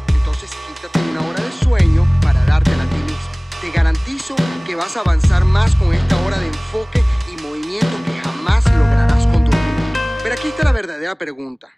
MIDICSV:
0, 0, Header, 1, 4, 480
1, 0, Start_track
1, 0, Tempo, 857143
1, 1013, Time_signature, 4, 2, 24, 8
1, 6036, End_track
2, 0, Start_track
2, 0, Title_t, "Clean electric guitar"
2, 0, Program_c, 0, 27
2, 4853, Note_on_c, 0, 58, 69
2, 5313, Note_off_c, 0, 58, 0
2, 5334, Note_on_c, 0, 63, 75
2, 5553, Note_off_c, 0, 63, 0
2, 5572, Note_on_c, 0, 72, 89
2, 6032, Note_off_c, 0, 72, 0
2, 6036, End_track
3, 0, Start_track
3, 0, Title_t, "Fingered electric bass"
3, 0, Program_c, 1, 33
3, 0, Note_on_c, 1, 36, 84
3, 753, Note_off_c, 1, 36, 0
3, 1009, Note_on_c, 1, 29, 90
3, 2671, Note_off_c, 1, 29, 0
3, 2935, Note_on_c, 1, 29, 83
3, 4595, Note_off_c, 1, 29, 0
3, 4854, Note_on_c, 1, 32, 81
3, 6036, Note_off_c, 1, 32, 0
3, 6036, End_track
4, 0, Start_track
4, 0, Title_t, "Drums"
4, 47, Note_on_c, 9, 51, 81
4, 48, Note_on_c, 9, 36, 105
4, 103, Note_off_c, 9, 51, 0
4, 104, Note_off_c, 9, 36, 0
4, 187, Note_on_c, 9, 51, 37
4, 243, Note_off_c, 9, 51, 0
4, 289, Note_on_c, 9, 51, 64
4, 345, Note_off_c, 9, 51, 0
4, 428, Note_on_c, 9, 51, 42
4, 484, Note_off_c, 9, 51, 0
4, 526, Note_on_c, 9, 51, 81
4, 533, Note_on_c, 9, 38, 111
4, 582, Note_off_c, 9, 51, 0
4, 589, Note_off_c, 9, 38, 0
4, 672, Note_on_c, 9, 38, 48
4, 728, Note_off_c, 9, 38, 0
4, 767, Note_on_c, 9, 51, 64
4, 773, Note_on_c, 9, 38, 42
4, 823, Note_off_c, 9, 51, 0
4, 829, Note_off_c, 9, 38, 0
4, 907, Note_on_c, 9, 36, 90
4, 963, Note_off_c, 9, 36, 0
4, 1004, Note_on_c, 9, 51, 81
4, 1007, Note_on_c, 9, 36, 95
4, 1060, Note_off_c, 9, 51, 0
4, 1063, Note_off_c, 9, 36, 0
4, 1244, Note_on_c, 9, 51, 65
4, 1247, Note_on_c, 9, 36, 94
4, 1300, Note_off_c, 9, 51, 0
4, 1303, Note_off_c, 9, 36, 0
4, 1387, Note_on_c, 9, 36, 89
4, 1443, Note_off_c, 9, 36, 0
4, 1486, Note_on_c, 9, 51, 87
4, 1493, Note_on_c, 9, 38, 112
4, 1542, Note_off_c, 9, 51, 0
4, 1549, Note_off_c, 9, 38, 0
4, 1632, Note_on_c, 9, 38, 51
4, 1688, Note_off_c, 9, 38, 0
4, 1727, Note_on_c, 9, 51, 67
4, 1783, Note_off_c, 9, 51, 0
4, 1868, Note_on_c, 9, 51, 42
4, 1924, Note_off_c, 9, 51, 0
4, 1969, Note_on_c, 9, 51, 80
4, 2025, Note_off_c, 9, 51, 0
4, 2109, Note_on_c, 9, 36, 88
4, 2165, Note_off_c, 9, 36, 0
4, 2211, Note_on_c, 9, 51, 60
4, 2267, Note_off_c, 9, 51, 0
4, 2351, Note_on_c, 9, 51, 41
4, 2407, Note_off_c, 9, 51, 0
4, 2449, Note_on_c, 9, 51, 90
4, 2456, Note_on_c, 9, 38, 118
4, 2505, Note_off_c, 9, 51, 0
4, 2512, Note_off_c, 9, 38, 0
4, 2694, Note_on_c, 9, 51, 69
4, 2750, Note_off_c, 9, 51, 0
4, 2832, Note_on_c, 9, 36, 86
4, 2888, Note_off_c, 9, 36, 0
4, 2933, Note_on_c, 9, 36, 103
4, 2935, Note_on_c, 9, 51, 84
4, 2989, Note_off_c, 9, 36, 0
4, 2991, Note_off_c, 9, 51, 0
4, 3174, Note_on_c, 9, 36, 90
4, 3176, Note_on_c, 9, 51, 64
4, 3230, Note_off_c, 9, 36, 0
4, 3232, Note_off_c, 9, 51, 0
4, 3323, Note_on_c, 9, 38, 38
4, 3379, Note_off_c, 9, 38, 0
4, 3416, Note_on_c, 9, 51, 83
4, 3422, Note_on_c, 9, 38, 106
4, 3472, Note_off_c, 9, 51, 0
4, 3478, Note_off_c, 9, 38, 0
4, 3562, Note_on_c, 9, 38, 34
4, 3618, Note_off_c, 9, 38, 0
4, 3658, Note_on_c, 9, 51, 66
4, 3714, Note_off_c, 9, 51, 0
4, 3894, Note_on_c, 9, 36, 110
4, 3895, Note_on_c, 9, 51, 77
4, 3950, Note_off_c, 9, 36, 0
4, 3951, Note_off_c, 9, 51, 0
4, 4035, Note_on_c, 9, 51, 42
4, 4091, Note_off_c, 9, 51, 0
4, 4134, Note_on_c, 9, 51, 60
4, 4190, Note_off_c, 9, 51, 0
4, 4273, Note_on_c, 9, 51, 42
4, 4329, Note_off_c, 9, 51, 0
4, 4373, Note_on_c, 9, 51, 79
4, 4380, Note_on_c, 9, 38, 110
4, 4429, Note_off_c, 9, 51, 0
4, 4436, Note_off_c, 9, 38, 0
4, 4520, Note_on_c, 9, 38, 51
4, 4576, Note_off_c, 9, 38, 0
4, 4614, Note_on_c, 9, 51, 65
4, 4620, Note_on_c, 9, 38, 45
4, 4670, Note_off_c, 9, 51, 0
4, 4676, Note_off_c, 9, 38, 0
4, 4752, Note_on_c, 9, 36, 91
4, 4808, Note_off_c, 9, 36, 0
4, 4852, Note_on_c, 9, 36, 99
4, 4853, Note_on_c, 9, 51, 84
4, 4908, Note_off_c, 9, 36, 0
4, 4909, Note_off_c, 9, 51, 0
4, 5092, Note_on_c, 9, 36, 90
4, 5092, Note_on_c, 9, 51, 66
4, 5148, Note_off_c, 9, 36, 0
4, 5148, Note_off_c, 9, 51, 0
4, 5231, Note_on_c, 9, 36, 88
4, 5287, Note_off_c, 9, 36, 0
4, 5330, Note_on_c, 9, 51, 84
4, 5336, Note_on_c, 9, 38, 109
4, 5386, Note_off_c, 9, 51, 0
4, 5392, Note_off_c, 9, 38, 0
4, 5477, Note_on_c, 9, 38, 52
4, 5533, Note_off_c, 9, 38, 0
4, 5572, Note_on_c, 9, 51, 64
4, 5628, Note_off_c, 9, 51, 0
4, 5709, Note_on_c, 9, 51, 43
4, 5765, Note_off_c, 9, 51, 0
4, 5806, Note_on_c, 9, 51, 82
4, 5862, Note_off_c, 9, 51, 0
4, 5950, Note_on_c, 9, 36, 87
4, 6006, Note_off_c, 9, 36, 0
4, 6036, End_track
0, 0, End_of_file